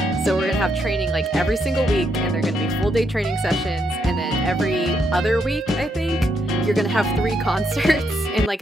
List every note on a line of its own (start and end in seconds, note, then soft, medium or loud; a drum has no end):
0.00 0.14 G2 medium
0.00 0.11 F3 medium
0.00 0.89 G3 medium
0.00 0.12 A#3 medium
0.00 0.89 A#3 medium
0.00 0.11 C#4 medium
0.00 0.89 C#4 medium
0.00 0.90 D#4 medium
0.00 0.10 G4 medium
0.00 0.25 F#5 medium
0.12 0.38 D#2 medium
0.12 muted clean electric guitar stroke soft
0.12 snare soft
0.12 closed hi-hat soft
0.25 0.52 C#5 medium
0.25 snare loud
0.25 closed hi-hat medium
0.39 0.49 F3 soft
0.39 0.50 A#3 medium
0.39 0.52 C#4 medium
0.39 0.52 G4 medium
0.39 snare soft
0.51 1.03 A#1 medium
0.51 0.65 F3 medium
0.51 0.65 A#3 medium
0.51 0.65 C#4 medium
0.51 0.64 G4 medium
0.51 0.79 D#5 medium
0.51 kick medium
0.51 closed hi-hat medium
0.65 muted clean electric guitar stroke soft
0.79 1.86 D#5 loud
0.79 muted clean electric guitar stroke soft
0.79 closed hi-hat medium
0.93 muted clean electric guitar stroke soft
1.07 1.20 D#2 medium
1.07 muted clean electric guitar stroke soft
1.07 closed hi-hat medium
1.22 snare soft
1.33 1.46 D#2 medium
1.33 1.47 F3 medium
1.33 1.48 A#3 medium
1.33 1.47 C#4 medium
1.33 1.46 G4 medium
1.33 snare loud
1.33 closed hi-hat medium
1.47 muted clean electric guitar stroke soft
1.47 kick medium
1.47 closed hi-hat soft
1.60 1.86 D#2 medium
1.60 muted clean electric guitar stroke soft
1.60 open hi-hat medium
1.74 1.87 A#3 soft
1.74 1.88 C#4 soft
1.74 1.88 G4 medium
1.74 snare soft
1.74 closed hi-hat soft
1.86 2.26 G#1 loud
1.86 2.01 D#3 medium
1.86 2.10 F#3 medium
1.86 2.10 A#3 medium
1.86 2.01 A#3 medium
1.86 2.10 C4 medium
1.86 2.01 C4 medium
1.86 2.10 D#4 medium
1.86 2.00 F#4 medium
1.86 kick loud
1.86 closed hi-hat medium
2.01 muted clean electric guitar stroke soft
2.01 closed hi-hat soft
2.14 2.28 D#3 medium
2.14 3.05 F#3 medium
2.14 3.05 A#3 medium
2.14 2.28 A#3 medium
2.14 3.06 C4 medium
2.14 2.28 C4 medium
2.14 3.06 D#4 loud
2.14 2.27 F#4 medium
2.14 closed hi-hat medium
2.28 2.67 G#2 medium
2.28 muted clean electric guitar stroke soft
2.28 closed hi-hat soft
2.43 snare loud
2.43 closed hi-hat medium
2.55 2.67 D#3 medium
2.55 2.68 A#3 medium
2.55 2.69 C4 medium
2.55 2.69 F#4 medium
2.55 snare soft
2.55 closed hi-hat soft
2.68 3.46 G#1 medium
2.68 2.83 D#3 medium
2.68 2.83 A#3 medium
2.68 2.83 C4 medium
2.68 2.82 F#4 medium
2.68 closed hi-hat medium
2.83 muted clean electric guitar stroke soft
2.83 kick medium
2.96 muted clean electric guitar stroke soft
2.96 closed hi-hat medium
3.09 muted clean electric guitar stroke soft
3.23 4.03 F#5 medium
3.23 muted clean electric guitar stroke soft
3.23 closed hi-hat medium
3.38 closed hi-hat soft
3.49 3.63 C2 medium
3.49 3.64 D#3 medium
3.49 3.64 A#3 medium
3.49 3.64 C4 medium
3.49 3.63 F#4 medium
3.49 snare loud
3.49 closed hi-hat medium
3.64 3.90 D#2 medium
3.64 muted clean electric guitar stroke soft
3.64 closed hi-hat soft
3.76 muted clean electric guitar stroke soft
3.76 closed hi-hat medium
3.90 4.08 A#3 soft
3.90 4.07 C4 medium
3.90 4.07 F#4 medium
3.90 muted fingered electric bass stroke soft
3.90 closed hi-hat soft
4.04 4.18 F2 loud
4.04 4.27 F#3 medium
4.04 4.27 A#3 medium
4.04 4.27 C4 medium
4.04 4.28 F4 medium
4.04 4.32 A#5 loud
4.04 kick loud
4.04 closed hi-hat medium
4.17 muted clean electric guitar stroke soft
4.30 4.46 C2 medium
4.30 4.45 D#3 medium
4.30 5.23 F#3 medium
4.30 4.44 A#3 medium
4.30 5.23 A#3 medium
4.30 4.44 C4 medium
4.30 5.23 C4 medium
4.30 5.23 D#4 medium
4.30 4.43 F#4 medium
4.30 closed hi-hat medium
4.35 4.60 F#5 medium
4.45 4.71 G#1 medium
4.45 muted clean electric guitar stroke soft
4.45 snare soft
4.45 closed hi-hat soft
4.59 4.86 D#5 medium
4.59 snare loud
4.59 closed hi-hat medium
4.72 4.84 D#3 medium
4.72 4.85 A#3 medium
4.72 4.86 C4 medium
4.72 4.85 F#4 medium
4.85 5.37 D#2 medium
4.85 4.99 D#3 medium
4.85 4.99 A#3 medium
4.85 4.98 C4 medium
4.85 4.98 F#4 medium
4.85 5.14 D#5 medium
4.85 closed hi-hat medium
4.99 muted clean electric guitar stroke soft
4.99 kick medium
4.99 snare soft
5.13 6.20 C5 loud
5.13 muted clean electric guitar stroke soft
5.13 closed hi-hat medium
5.27 muted clean electric guitar stroke soft
5.40 5.53 G#1 medium
5.40 muted clean electric guitar stroke soft
5.40 closed hi-hat medium
5.66 5.80 G#1 medium
5.66 5.81 D#3 medium
5.66 5.81 A#3 medium
5.66 5.80 C4 medium
5.66 5.79 F#4 medium
5.66 snare loud
5.66 closed hi-hat medium
5.80 muted clean electric guitar stroke soft
5.80 closed hi-hat soft
5.95 6.21 D#2 medium
5.95 muted clean electric guitar stroke soft
5.95 closed hi-hat medium
6.08 6.26 A#3 soft
6.08 6.25 C4 medium
6.08 6.25 F#4 medium
6.08 snare soft
6.08 closed hi-hat soft
6.20 6.61 G#1 loud
6.20 6.44 F#3 medium
6.20 6.44 A#3 medium
6.20 6.44 C4 medium
6.20 6.45 F#4 loud
6.20 kick loud
6.20 closed hi-hat medium
6.35 muted clean electric guitar stroke soft
6.35 closed hi-hat soft
6.48 6.62 D#3 medium
6.48 7.39 F#3 medium
6.48 7.40 A#3 medium
6.48 6.63 A#3 medium
6.48 7.40 C4 medium
6.48 6.62 C4 loud
6.48 7.40 F4 loud
6.48 6.61 F#4 medium
6.48 closed hi-hat medium
6.62 7.01 G#2 medium
6.62 muted clean electric guitar stroke soft
6.62 snare soft
6.62 closed hi-hat soft
6.76 snare loud
6.76 closed hi-hat medium
6.89 7.01 D#3 medium
6.89 7.02 A#3 medium
6.89 7.03 C4 medium
6.89 7.03 F#4 medium
6.89 7.04 A#5 loud
6.89 closed hi-hat soft
7.02 7.80 G#1 medium
7.02 7.17 D#3 medium
7.02 7.16 A#3 medium
7.02 7.15 C4 medium
7.02 7.15 F#4 medium
7.02 7.18 G#5 medium
7.02 closed hi-hat medium
7.16 7.30 F#5 medium
7.16 muted clean electric guitar stroke soft
7.16 kick medium
7.29 7.44 G#5 loud
7.29 muted clean electric guitar stroke soft
7.29 closed hi-hat medium
7.43 7.57 F#5 medium
7.43 muted clean electric guitar stroke soft
7.57 7.71 D#5 medium
7.57 muted clean electric guitar stroke soft
7.57 closed hi-hat medium
7.71 7.84 A#4 loud
7.71 closed hi-hat soft
7.84 7.98 C2 loud
7.84 7.98 D#3 medium
7.84 7.99 A#3 medium
7.84 7.98 C4 medium
7.84 7.97 F#4 medium
7.84 7.98 D#5 loud
7.84 snare loud
7.84 closed hi-hat medium
7.97 8.24 D#2 medium
7.97 8.10 A#4 medium
7.97 muted clean electric guitar stroke soft
7.97 closed hi-hat soft
8.09 8.46 G4 medium
8.09 muted clean electric guitar stroke soft
8.09 closed hi-hat medium
8.25 8.38 A#3 soft
8.25 8.39 C4 medium
8.25 8.39 F#4 soft
8.25 muted fingered electric bass stroke soft
8.25 closed hi-hat soft
8.38 8.46 D#2 loud
8.38 8.46 F3 medium
8.38 8.46 G3 medium
8.38 8.46 A#3 medium
8.38 8.46 C#4 medium
8.38 8.46 F4 medium
8.38 8.46 G4 medium
8.38 kick loud
8.38 closed hi-hat medium